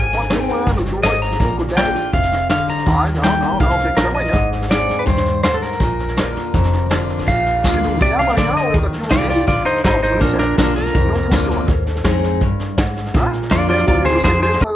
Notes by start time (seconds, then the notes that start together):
Already playing: G#1 G#2 G#5
0.12 snare
0.21 snare
0.29 G#3 C4 D#4 G#4, snare, hi-hat pedal
0.42 G5
0.49 snare
0.66 G1 G2, kick, snare
0.76 snare
0.85 snare
1.03 G#1 G#2 D#5, snare, hi-hat pedal
1.22 A#5, snare
1.31 snare
1.40 A#1 A#2, kick, snare
1.59 snare
1.68 snare
1.75 D3 A#3 D4 F4 G5, snare, hi-hat pedal
1.94 D4 F4, snare
2.13 F1 C3 F5, kick, snare
2.22 snare
2.31 snare
2.49 D3 F5, snare, hi-hat pedal
2.68 A#5, snare
2.77 snare
2.86 D#2 D#3, kick, snare
3.05 snare
3.14 snare
3.22 G3 A#3 D#4 G4 G5, snare, hi-hat pedal
3.42 snare
3.60 C2 F2 F5, kick, snare
3.70 snare
3.79 snare
3.97 A#1 A#2 A#4, snare, hi-hat pedal
4.15 D#5, snare
4.25 snare
4.33 G#1 G#2, kick, snare
4.52 snare
4.61 snare
4.68 G#3 C4 D#4 G#4 D5, snare, hi-hat pedal
4.89 snare
4.99 B4
5.06 D#2 G2 C5, kick, snare
5.16 snare
5.26 snare
5.43 G#2 C5, snare, hi-hat pedal
5.54 A4
5.62 A#4, snare
5.71 snare
5.80 A#1 A#2, kick, snare
5.99 snare
6.08 snare
6.17 D3 A#3 D4 F4, snare, hi-hat pedal
6.36 snare
6.54 F1 F2, kick, snare
6.63 snare
6.72 snare
6.90 D3 A#3 D4 F4, snare, hi-hat pedal
7.09 snare
7.18 snare
7.27 A#1 A#2 F5, kick, snare, crash
7.46 snare
7.63 D2 D3 A#3 D4 F4, kick, snare, hi-hat pedal
7.83 snare
8.01 C2 C3 D5, kick, snare
8.19 F5, snare
8.28 snare
8.37 A#1 D3 D5, kick, snare, hi-hat pedal
8.56 D#5, snare
8.74 D#2 D#3, kick, snare
8.92 snare
9.02 snare
9.09 C2 G3 A#3 D#4 F4 G4 D5, kick, snare, hi-hat pedal
9.28 D#4 F4 G4 D5, snare
9.47 A#1 D3 F4 D5, kick, snare
9.65 D#4 C5, muted fingered electric bass stroke, snare
9.76 snare
9.84 G#1 G#2 D#4 C5, kick, snare, hi-hat pedal
10.03 D#4 C5, snare
10.20 A#1 A#2 D4 A#4, kick, snare
10.39 D4 A#4, snare
10.57 B1 D3 A#3 D4 F4 A#4, kick, snare, hi-hat pedal
10.76 D4 F4 A#4, snare
10.86 snare
10.95 C2 F2, kick, snare
11.13 snare
11.31 D2 D3 A#3 D4 F4, kick, snare, hi-hat pedal
11.50 snare
11.68 D#2 G#2, kick, snare
11.86 snare
11.96 snare
12.04 F2 G#3 C4 D#4 G#4, kick, snare, hi-hat pedal
12.23 snare
12.41 G2, kick, snare
12.59 snare
12.78 G#2, kick, snare, hi-hat pedal
12.96 snare
13.05 snare
13.14 A#2, kick, snare
13.33 snare
13.42 snare
13.50 F2 D3 A#3 D4 F4 D5, kick, snare, hi-hat pedal
13.69 D4 F4 D5, snare
13.79 snare
13.87 D2 C3 F4 D5, kick, snare
14.05 G#4 C5, snare
14.16 snare
14.23 F2 D3 G#4 C5, kick, snare, hi-hat pedal
14.42 G#4 C5, snare
14.52 snare
14.60 D#3